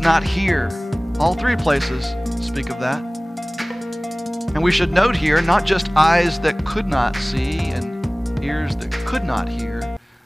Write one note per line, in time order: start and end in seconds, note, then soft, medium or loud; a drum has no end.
0.00 0.24 F1 loud
0.00 0.89 F3 medium
0.00 0.89 G3 medium
0.00 0.89 C4 medium
0.00 0.25 G4 medium
0.00 0.47 F5 loud
0.00 clap loud
0.00 closed hi-hat medium
0.04 0.69 G3 medium
0.26 0.47 C2 loud
0.26 0.93 G4 medium
0.26 kick loud
0.26 closed hi-hat medium
0.48 0.69 F2 loud
0.48 0.93 F5 loud
0.48 kick medium
0.48 closed hi-hat medium
0.70 0.92 G3 medium
0.70 open hi-hat medium
0.93 1.25 A#1 loud
0.93 4.45 F3 medium
0.93 4.45 A#3 medium
0.93 2.24 A#3 loud
0.93 4.45 C#4 medium
0.93 kick loud
0.93 closed hi-hat medium
1.15 1.81 A#4 medium
1.15 closed hi-hat medium
1.20 closed hi-hat medium
1.26 1.50 A#1 loud
1.26 kick loud
1.26 closed hi-hat medium
1.31 closed hi-hat medium
1.38 2.02 F5 loud
1.48 1.59 F2 loud
1.59 2.66 A#1 loud
1.59 kick loud
1.59 closed hi-hat medium
1.65 closed hi-hat medium
1.70 closed hi-hat medium
1.76 closed hi-hat medium
1.81 2.47 A#4 medium
1.81 clap loud
1.81 closed hi-hat medium
2.04 2.69 F5 medium
2.04 closed hi-hat medium
2.25 2.91 A#3 medium
2.25 closed hi-hat medium
2.31 closed hi-hat medium
2.37 closed hi-hat medium
2.43 closed hi-hat soft
2.48 3.80 A#4 medium
2.48 closed hi-hat medium
2.55 closed hi-hat medium
2.63 closed hi-hat medium
2.70 3.36 F5 loud
2.70 closed hi-hat medium
2.92 3.58 A#3 medium
2.92 closed hi-hat medium
3.15 closed hi-hat medium
3.37 4.02 F5 medium
3.37 closed hi-hat medium
3.43 closed hi-hat medium
3.48 closed hi-hat medium
3.54 closed hi-hat medium
3.59 4.25 A#3 medium
3.59 clap loud
3.59 closed hi-hat medium
3.70 cross-stick medium
3.81 4.48 A#4 medium
3.81 closed hi-hat soft
3.93 closed hi-hat medium
4.04 4.48 F5 loud
4.04 closed hi-hat medium
4.11 closed hi-hat medium
4.18 closed hi-hat medium
4.26 4.48 A#3 medium
4.26 closed hi-hat medium
4.33 closed hi-hat medium
4.41 closed hi-hat medium
4.48 4.80 F1 loud
4.48 5.80 G3 medium
4.48 kick loud
4.48 closed hi-hat medium
4.70 5.36 G4 medium
4.70 closed hi-hat medium
4.81 5.05 F1 loud
4.81 kick loud
4.93 5.58 F5 loud
5.04 5.14 D#1 loud
5.15 6.16 F1 loud
5.15 kick loud
5.15 closed hi-hat medium
5.26 closed hi-hat medium
5.37 6.02 G4 medium
5.37 clap loud
5.37 closed hi-hat soft
5.44 closed hi-hat medium
5.52 closed hi-hat medium
5.59 6.25 F5 medium
5.59 closed hi-hat medium
5.82 6.47 G3 medium
5.82 closed hi-hat medium
6.03 7.36 G4 medium
6.03 closed hi-hat medium
6.15 6.46 G1 loud
6.26 6.91 F5 loud
6.26 closed hi-hat medium
6.48 7.14 G3 medium
6.48 closed hi-hat medium
6.59 6.91 F1 loud
6.59 kick medium
6.70 closed hi-hat medium
6.92 7.35 F1 loud
6.92 7.58 F5 medium
6.92 kick loud
6.92 closed hi-hat medium
7.15 7.80 G3 medium
7.15 clap loud
7.15 closed hi-hat medium
7.37 7.58 C2 loud
7.37 8.04 G4 medium
7.37 kick medium
7.37 closed hi-hat soft
7.44 closed hi-hat medium
7.52 closed hi-hat medium
7.59 7.81 F2 loud
7.59 8.04 F5 medium
7.59 kick medium
7.59 closed hi-hat medium
7.65 closed hi-hat medium
7.70 closed hi-hat medium
7.76 closed hi-hat soft
7.81 8.03 G3 medium
7.81 closed hi-hat medium
8.04 8.36 A#1 loud
8.04 9.35 A#3 loud
8.04 kick loud
8.04 closed hi-hat medium
8.26 8.92 A#4 medium
8.26 closed hi-hat medium
8.37 8.61 A#1 loud
8.37 kick medium
8.49 9.14 F5 loud
8.59 8.70 F2 loud
8.70 9.97 A#1 loud
8.70 kick loud
8.70 closed hi-hat medium
8.81 closed hi-hat medium
8.93 9.58 A#4 medium
8.93 clap loud
8.93 closed hi-hat soft
9.00 closed hi-hat medium
9.07 closed hi-hat medium
9.15 9.81 F5 medium
9.15 closed hi-hat medium
9.37 9.97 A#3 medium
9.37 closed hi-hat medium
9.59 9.97 A#4 medium
9.59 closed hi-hat medium
9.81 9.97 F5 loud
9.81 closed hi-hat medium